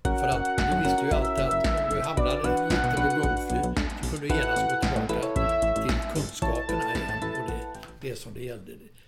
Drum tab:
HH |xxxxxxxxxxxxxxxx|xxxxxxxxxxxxxxox|xxxxxxxxxxxxxxox|xxxxxxxxxxxxxxox|
SD |----o-------o---|----o-------o---|----o-------o---|----o-------o---|
BD |o---o---o---o---|o---o---o---o---|o---o---o---o---|o---o---o---o---|